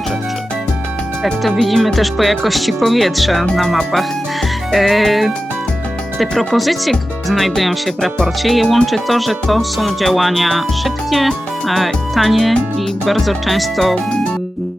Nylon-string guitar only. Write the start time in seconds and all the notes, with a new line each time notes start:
0.05 A2 G3 C#4 E4
0.50 G3 C#4 E4
0.67 E3
0.97 G3 C#4 E4
1.28 A2
1.45 G3 C#4 E4
1.91 E3 G3 C#4 E4
2.54 D3 F#3 C#4 E4
2.99 F#3 C#4 E4
3.16 A2
3.46 F#3 C#4 E4
3.78 D3
3.95 F#3 C#4 E4
4.41 A2 F#3 C#4 E4
5.04 C#3 G3 B3 E4
5.49 G3 B3 E4
5.68 C#3
5.83 G3 B3 E4
6.30 F#3 C#4 E4 A#4
6.60 C#4 E4 A#4
6.93 C#3
7.09 C#4 E4 A#4
7.38 D4 A4 C#5
7.55 B3
8.00 D4 A4 C#5
8.18 F#3
8.48 D4 A4 C#5
8.81 B3
8.97 D4 A4 C#5
9.42 F#3 D4 A4 C#5
10.05 E3 B3 D4 G#4
10.50 B3 D4 G#4
10.68 B2
10.84 B3 D4 G#4
11.30 E3 B3 D4 G#4
11.75 B3 D4 G#4
11.93 B2
12.23 B3 D4 G#4
12.55 A2 G#3 C#4 E4
13.00 G#3 C#4 E4
13.18 E3
13.48 G#3 C#4 E4
13.81 A2
13.97 G#3 C#4 E4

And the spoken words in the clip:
grzewczy. Tak, to widzimy też po jakości powietrza na mapach. E, te propozycje, które znajdują się w raporcie, je łączy to, że to są działania szybkie, E, tanie i bardzo często mm,